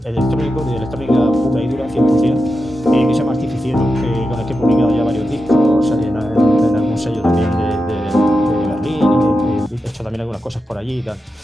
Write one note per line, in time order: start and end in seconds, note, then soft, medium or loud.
0.17 1.05 C2 soft
1.08 1.93 A#3 soft
1.08 1.93 C4 soft
1.08 1.94 D#4 soft
1.97 2.81 A#3 soft
1.97 2.82 C4 soft
1.97 2.82 D#4 soft
2.86 3.70 A#3 soft
2.86 3.70 C4 soft
2.86 3.71 D#4 soft
3.74 4.60 C2 soft
4.62 5.45 A#3 soft
4.62 5.45 C4 soft
4.62 5.46 D#4 soft
5.49 6.32 A#3 soft
5.49 6.32 C4 soft
5.49 6.32 D#4 soft
6.36 7.20 A#3 soft
6.36 7.20 C4 soft
6.36 7.20 D#4 soft
7.24 8.10 F2 medium
8.14 8.97 G#3 soft
8.14 8.97 C4 soft
8.14 8.98 D#4 soft
9.01 9.66 G#3 soft
9.01 9.66 C4 soft
9.01 9.66 D#4 soft